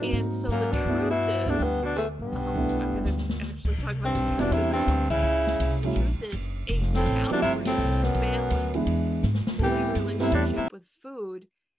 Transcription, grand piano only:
0.01 F#3 A#3 C4 D#4
0.87 A3 B3 D4 E4
1.47 A3 B3 D4 E4
2.55 A3 B3 D4 E4
4.37 G3 B3 C4 D4 E4
5.83 F#3 G#3 A#3 C#4 E4
7.30 F3 G3 A3 C4 E4
8.75 E3 G#3 B3 D4 E4
9.61 G3 A3 B3 C4 E4
10.20 G3 A3 B3 C4 E4

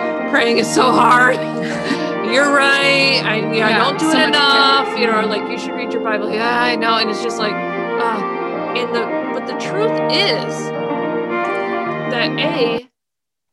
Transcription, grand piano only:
Already playing: A#1 A#3 G4 A#4
0.02 A#3 G4 A#4
0.21 A#3 G4 A#4
0.39 A#3 G4 A#4
0.58 D#2
0.78 A#3 G4 A#4
0.97 A#3 G4 A#4
1.16 A#3 G4 A#4
1.35 A#3 G4 A#4
1.53 A#3 G4 A#4
1.71 A#1
1.89 A#3 F4 A#4
2.08 A#3 F4 A#4
2.26 A#3 F4 A#4
2.44 A#3 F4 A#4
2.63 A#3 F4 A#4
2.82 D#2
3.00 G3 G4 A#4
3.20 G3 G4 A#4
3.38 G3 G4 A#4
3.58 G3 G4 A#4
3.77 G3 G4 A#4
3.96 F2
4.15 C4 F4 A4
4.34 C4 F4 A4
4.53 C4 F4 A4
4.73 C4 F4 A4
4.92 C4 F4 A4
5.11 C2
5.30 C4 F4 A4
5.49 C4 F4 A4
5.68 C4 F4 A4
5.89 C4 F4 A4
6.08 C4 F4 A4
6.27 A#1
6.46 A#3 F4 A#4
6.65 A#3 F4 A#4
6.84 A#3 F4 A#4
7.02 A#3 F4 A#4
7.21 A#3 F4 A#4
7.39 F2
7.58 A#3 F4 A#4
7.77 A#3 F4 A#4
7.97 A#3 F4 A#4
8.16 A#3 F4 A#4
8.35 A#3 F4 A#4
8.53 A#1
8.72 A#3 G4 A#4
8.91 A#3 G4 A#4
9.09 A#3 G4 A#4
9.28 A#3 G4 A#4
9.46 A#3 G4 A#4
9.64 D#2
9.82 A#3 G4 A#4
10.00 A#3 G4 A#4
10.19 A#3 G4 A#4
10.38 A#3 G4 A#4
10.56 A#3 G4 A#4
10.75 A#1
10.93 A#3 F4 A#4
11.12 A#3 F4 A#4
11.30 A#3 F4 A#4
11.48 A#3 F4 A#4
11.67 A#3 F4 A#4
11.86 D#2
12.05 A#3 D#4 G4
12.23 A#3 D#4 G4
12.42 F2
12.61 A3 D#4 G4

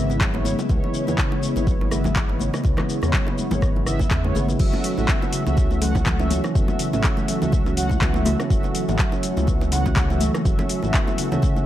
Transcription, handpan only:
0.10 B3
0.20 F#3
0.45 G#3
0.59 G#3
0.83 E3
0.94 C#3
1.18 C#3
1.32 G#3
1.43 C#3
1.56 B3
1.67 F#3
1.92 G#3
2.05 G#3
2.29 E3
2.40 C#3
2.65 C#3
2.78 G#3
2.89 C#3
3.03 B3
3.13 F#3
3.38 G#3
3.52 G#3
3.75 E3
3.87 C#3
4.11 C#3
4.25 G#3
4.35 C#3
4.48 B3
4.59 F#3
4.73 C#4
4.84 F#3
4.97 E4
5.08 B3
5.33 C#3
5.47 C#4
5.71 A3
5.82 F#3
6.06 F#3
6.20 C#4
6.31 F#3
6.45 E4
6.55 B3
6.80 C#3
6.94 C#4
7.17 A3
7.29 F#3
7.53 F#3
7.67 C#4
7.77 F#3
7.90 E4
8.01 B3
8.26 C#3
8.39 C#4
8.64 A3
8.75 F#3
8.99 F#3
9.13 C#4
9.23 F#3
9.37 E4
9.48 B3
9.72 C#3
9.85 C#4
10.10 A3
10.21 F#3
10.45 F#3
10.59 C#4
10.70 F#3
10.83 E4
10.94 B3
11.18 C#3
11.32 C#4
11.56 A3

